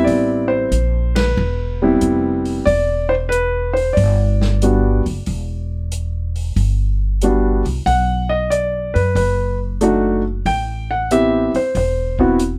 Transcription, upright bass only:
0, 0, Header, 1, 3, 480
1, 0, Start_track
1, 0, Key_signature, 1, "minor"
1, 0, Tempo, 648649
1, 56, Time_signature, 4, 2, 24, 8
1, 9315, End_track
2, 0, Start_track
2, 0, Title_t, "Upright bass"
2, 0, Program_c, 0, 32
2, 51, Note_on_c, 0, 33, 76
2, 505, Note_off_c, 0, 33, 0
2, 530, Note_on_c, 0, 34, 75
2, 984, Note_off_c, 0, 34, 0
2, 1016, Note_on_c, 0, 28, 89
2, 1468, Note_off_c, 0, 28, 0
2, 1493, Note_on_c, 0, 29, 71
2, 1946, Note_off_c, 0, 29, 0
2, 1973, Note_on_c, 0, 28, 76
2, 2907, Note_off_c, 0, 28, 0
2, 2937, Note_on_c, 0, 31, 90
2, 3716, Note_off_c, 0, 31, 0
2, 3745, Note_on_c, 0, 30, 68
2, 3889, Note_off_c, 0, 30, 0
2, 3900, Note_on_c, 0, 28, 78
2, 4832, Note_off_c, 0, 28, 0
2, 4857, Note_on_c, 0, 31, 82
2, 5636, Note_off_c, 0, 31, 0
2, 5660, Note_on_c, 0, 36, 73
2, 5807, Note_off_c, 0, 36, 0
2, 5816, Note_on_c, 0, 35, 81
2, 6595, Note_off_c, 0, 35, 0
2, 6625, Note_on_c, 0, 42, 69
2, 6769, Note_off_c, 0, 42, 0
2, 6773, Note_on_c, 0, 30, 85
2, 7706, Note_off_c, 0, 30, 0
2, 7737, Note_on_c, 0, 33, 78
2, 8513, Note_off_c, 0, 33, 0
2, 8694, Note_on_c, 0, 28, 78
2, 9315, Note_off_c, 0, 28, 0
2, 9315, End_track
3, 0, Start_track
3, 0, Title_t, "Muted upright bass strokes"
3, 8540, Note_on_c, 9, 29, 40
3, 8614, Note_off_c, 9, 29, 0
3, 9315, End_track
0, 0, End_of_file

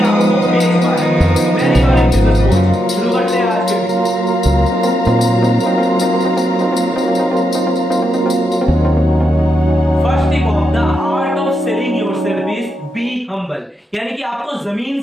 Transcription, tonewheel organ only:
0, 0, Header, 1, 2, 480
1, 0, Start_track
1, 0, Tempo, 769231
1, 1572, Time_signature, 4, 2, 24, 8
1, 8212, End_track
2, 0, Start_track
2, 0, Title_t, "Tonewheel organ"
2, 0, Program_c, 0, 16
2, 0, Note_on_c, 0, 53, 101
2, 0, Note_on_c, 0, 59, 90
2, 0, Note_on_c, 0, 63, 107
2, 468, Note_off_c, 0, 53, 0
2, 477, Note_off_c, 0, 59, 0
2, 487, Note_off_c, 0, 63, 0
2, 490, Note_on_c, 0, 53, 93
2, 506, Note_on_c, 0, 59, 88
2, 522, Note_on_c, 0, 63, 111
2, 1537, Note_off_c, 0, 53, 0
2, 1546, Note_off_c, 0, 59, 0
2, 1554, Note_off_c, 0, 63, 0
2, 1558, Note_on_c, 0, 54, 94
2, 1574, Note_on_c, 0, 58, 86
2, 1593, Note_on_c, 0, 65, 101
2, 2390, Note_off_c, 0, 54, 0
2, 2398, Note_off_c, 0, 58, 0
2, 2407, Note_off_c, 0, 65, 0
2, 2413, Note_on_c, 0, 54, 89
2, 2429, Note_on_c, 0, 58, 86
2, 2448, Note_on_c, 0, 65, 107
2, 3459, Note_off_c, 0, 54, 0
2, 3467, Note_off_c, 0, 58, 0
2, 3477, Note_off_c, 0, 65, 0
2, 3481, Note_on_c, 0, 54, 86
2, 3497, Note_on_c, 0, 58, 81
2, 3514, Note_on_c, 0, 65, 97
2, 4311, Note_off_c, 0, 54, 0
2, 4319, Note_off_c, 0, 58, 0
2, 4328, Note_off_c, 0, 65, 0
2, 4332, Note_on_c, 0, 54, 84
2, 4350, Note_on_c, 0, 58, 79
2, 4366, Note_on_c, 0, 65, 93
2, 5379, Note_off_c, 0, 54, 0
2, 5388, Note_off_c, 0, 58, 0
2, 5390, Note_on_c, 0, 54, 76
2, 5395, Note_off_c, 0, 65, 0
2, 5415, Note_on_c, 0, 61, 65
2, 5438, Note_on_c, 0, 63, 74
2, 7781, Note_off_c, 0, 54, 0
2, 7806, Note_off_c, 0, 61, 0
2, 7819, Note_off_c, 0, 63, 0
2, 8212, End_track
0, 0, End_of_file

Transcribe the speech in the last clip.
आप को बेच पाएँगे। तो मैं दीपान एक बिज़नेस कोच शुरू करते हैं आज के video first tip of the art of selling yourself is be humble यानी कि आपको ज़मीन